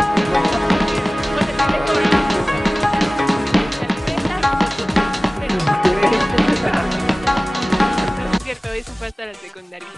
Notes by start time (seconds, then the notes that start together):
Already playing: C#2 C#3 E3 C#4 D#4 G#4 C#5
0.00 G#4
0.17 snare, closed hi-hat
0.34 C#3
0.45 snare, open hi-hat
0.52 C#2, closed hi-hat
0.70 C#2, snare
0.80 snare
0.88 closed hi-hat
0.98 kick
1.06 snare
1.23 closed hi-hat
1.41 C#2, kick, snare
1.59 C#4, closed hi-hat
1.69 kick, snare
1.87 open hi-hat
1.94 C#2, closed hi-hat
2.05 snare, open hi-hat
2.12 C#4, snare
2.30 snare, closed hi-hat
2.40 kick
2.48 C#5
2.65 snare, closed hi-hat
2.76 open hi-hat
2.83 G#4, kick
2.93 snare
3.01 snare, closed hi-hat
3.19 C#3
3.29 snare, open hi-hat
3.36 C#2
3.47 closed hi-hat
3.54 snare
3.72 closed hi-hat
3.82 kick
3.90 snare
4.07 F#2, kick, closed hi-hat
4.18 snare
4.25 B1 D#3 F#3 B3 F#4, kick, snare
4.43 C#4, closed hi-hat
4.53 kick
4.61 snare
4.71 open hi-hat
4.78 B1, closed hi-hat
4.89 snare, open hi-hat
4.96 C#4, snare
5.14 closed hi-hat
5.24 kick, snare
5.49 snare, closed hi-hat
5.60 open hi-hat
5.67 G#4, kick
5.85 snare, closed hi-hat
6.03 C#3
6.13 open hi-hat
6.20 B1 C#5, closed hi-hat
6.38 B1, snare
6.48 snare
6.56 closed hi-hat
6.66 kick
6.74 snare
6.91 closed hi-hat
7.09 B1, kick, snare
7.27 C#4, closed hi-hat
7.37 kick, snare
7.55 open hi-hat
7.62 B1, closed hi-hat
7.72 snare, open hi-hat
7.80 C#4, snare
7.98 snare, closed hi-hat
8.08 kick
8.33 snare, closed hi-hat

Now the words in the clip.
No su, firma. O sea, sí le Ay, cobraba mis compitas por firmar en la libreta, pero... Güey. No, no es cierto, eso fue hasta la secundaria.